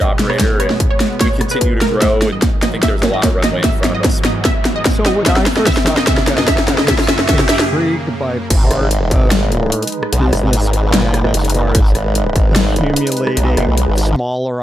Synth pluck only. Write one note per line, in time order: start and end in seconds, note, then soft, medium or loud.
0.00 0.22 D#5 loud
0.30 0.53 C#5 medium
0.60 0.83 C#5 medium
0.90 1.14 C#5 medium
1.21 1.44 C#5 loud
1.51 1.74 B4 loud
1.81 1.97 A#4 medium
2.02 2.25 E5 medium
2.32 2.56 D#5 medium
2.62 2.81 D#5 medium
2.83 3.06 E5 medium
3.14 3.37 D#5 medium
3.44 3.62 D#5 medium
3.64 3.87 E5 medium
3.95 4.18 D#5 medium
4.25 4.43 D#5 medium
4.45 4.68 E5 loud
4.76 4.99 D#5 medium
5.06 5.25 D#5 medium
5.26 5.49 E5 medium
5.57 5.65 D#5 medium
5.67 5.90 E5 loud
5.97 6.06 D#5 loud
6.07 6.30 E5 loud
6.38 6.46 D#5 loud
6.48 6.71 E5 loud
6.78 6.87 D#5 medium
6.88 7.07 E5 medium
7.08 7.27 E5 loud
7.29 7.47 E5 loud
7.49 7.68 E5 loud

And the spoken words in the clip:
operator, and we continue to grow. And I think there's a lot of runway in front of us. So when I first talked to you guys, I was intrigued by part of your business plan as far as accumulating smaller